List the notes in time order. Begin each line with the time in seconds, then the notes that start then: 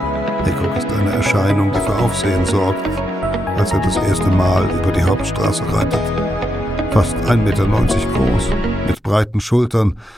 Already playing: C#3 G#3 B3 C#4 E4 G#4 B4 E5 B5
0.02 C#2
0.15 muted clean electric guitar stroke
0.28 G#3
0.39 C#2 F#3
0.52 C#3, muted clean electric guitar stroke
0.64 G#3
0.76 B3
0.88 G#2
1.01 muted clean electric guitar stroke
1.13 B3
1.25 B2 C#4 B4 G#5
1.50 C#3 D#4 D#5 B5
1.73 F#1 F#3 C#4 E4 F#4 A#4 E5, muted clean electric guitar stroke
1.87 F1 C#4
1.99 F#1 F#3
2.11 muted clean electric guitar stroke
2.24 G#3
2.36 F#1
2.48 F#2 A#3
2.61 muted clean electric guitar stroke
2.85 F#1 D#4
2.98 C#4
3.09 muted clean electric guitar stroke
3.22 F#1 E5
3.34 A#3
3.47 F#2 G#5
3.58 G#3
3.71 D#2 A#5, muted clean electric guitar stroke
3.83 D#1 F#3
3.95 E1 E3 B3 E4 F#4 G#4 D#5
4.02 G#4
4.08 muted clean electric guitar stroke
4.21 G#3
4.33 G#1 F#3
4.45 G#1, muted clean electric guitar stroke
4.57 G#3
4.70 E1 B3
4.94 B1, muted clean electric guitar stroke
5.07 B3
5.19 G#1 C#4
5.44 D#4
5.68 D#1, muted clean electric guitar stroke
5.81 C#4
5.92 E1 E3 B3 C#4 E4 G#4 D#5
6.06 muted clean electric guitar stroke
6.18 G#3
6.30 E1
6.42 F#1 B3
6.55 muted clean electric guitar stroke
6.67 E1
6.79 D#4
6.91 F#1 C#4
7.04 muted clean electric guitar stroke
7.16 G#1
7.28 B3
7.40 G#1
7.52 G#3
7.65 F1, muted clean electric guitar stroke
7.78 F#3
7.88 F#1 F#3 A#3 E4 F#4 A#4 C#5
8.02 muted clean electric guitar stroke
8.15 G#3
8.26 A#1 F#3
8.38 A#1, muted clean electric guitar stroke
8.52 G#3
8.63 F#1 A#3
8.87 C#2, muted clean electric guitar stroke